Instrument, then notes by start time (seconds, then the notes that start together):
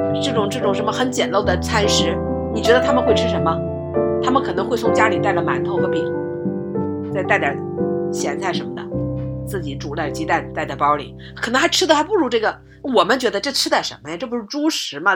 grand piano
Already playing: G2 G4 B4 E5
0.09 D3
0.37 G3
0.61 B3 G4 B4 D5
0.90 D4
1.17 B3
1.44 E2
1.72 E3
1.83 E4 G4 C5
1.99 G3
2.27 C4
2.54 E4
2.65 E5
2.82 C4
2.87 D5
3.07 F2 A4 E5
3.38 D3
3.67 F3
3.94 A3 F4 A4 D5
4.28 D4
4.58 A3
4.85 G2 F4 G4 C5
5.17 D3
5.48 F3
5.77 G3 B4
6.12 D4
6.45 G3
6.75 G2 A4
7.11 D3
7.24 G4
7.45 F3
7.78 G3 F4 G4 B4
8.17 D4
8.55 G3
8.92 C2 G2 C5
10.03 E4 G4
10.07 C5